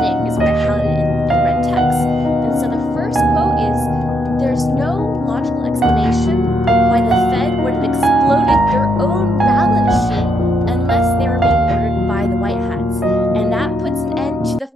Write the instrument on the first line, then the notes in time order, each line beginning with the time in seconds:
grand piano
Already playing: D#2 A#2 F#3 A#3 C#4 D#4 D#5 F5 F#5
0.19 A#2
0.37 D#2 D#5
0.64 B2
0.85 D#3
1.10 B2
1.30 B3 F5
1.56 B2
1.77 D#3 F#5
2.01 B2
2.25 D#4
2.47 C#4
2.71 D#4
2.95 B2
3.16 D#2 G#5
3.41 D#3
3.63 B2
3.86 D#3
4.09 B3
4.31 B2
4.53 D#3
4.76 B2
4.98 D#4
5.20 C#4
5.40 D#4
5.64 B2
5.82 D#2 F#5
6.04 A#2
6.25 F#3
6.47 A#2
6.67 A#3 F5
6.91 A#2
7.11 F#3 F#5
7.36 A#2
7.58 D#4
7.81 C#4
8.03 D#4 G#5
8.27 A#2
8.48 G#1 A#5
8.72 G#2
8.96 F3
9.19 G#2
9.40 B3 G#5
9.66 G#2
9.87 A#1 F#5
10.16 F2
10.39 F3
10.66 F2
10.89 A#3 F5
11.19 F2
11.42 D#2 F5
11.70 A#2
11.97 F#3
12.22 A#2
12.49 A#3
12.77 A#2
13.02 F#3 D#5
13.31 A#2
13.58 D#4
13.85 C#4
14.12 D#4
14.40 A#2